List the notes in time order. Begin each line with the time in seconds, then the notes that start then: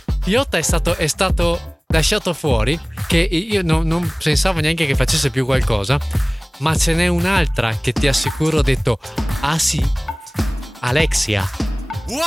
0.09 kick
0.69 kick
1.30 kick
1.90 kick
2.51 kick
3.12 kick
3.72 kick
4.33 kick
4.94 kick
5.54 kick
6.15 kick
6.76 kick
7.36 kick, open hi-hat, low woodblock, shaker
7.55 shaker
7.84 open hi-hat, shaker
7.96 kick, snare, open hi-hat, shaker
8.15 shaker
8.27 low woodblock
8.45 open hi-hat, shaker
8.57 kick, open hi-hat, shaker
8.76 shaker
9.06 open hi-hat, shaker
9.18 kick, snare, open hi-hat, low woodblock, shaker
9.37 shaker
9.66 open hi-hat, shaker
9.78 kick, open hi-hat, shaker
9.97 shaker
10.08 low woodblock
10.27 open hi-hat, shaker
10.39 kick, snare, open hi-hat, shaker
10.57 shaker
10.87 open hi-hat, shaker
11.00 kick, open hi-hat, low woodblock, shaker
11.18 shaker
11.48 open hi-hat, shaker
11.60 kick, snare, open hi-hat, shaker
11.79 shaker
11.90 low woodblock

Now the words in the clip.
Piotta è stato, è stato lasciato fuori, che io non, non pensavo neanche che facesse più qualcosa, ma ce n'è un'altra che ti assicuro ho detto, ah sì, Alexia. Wow!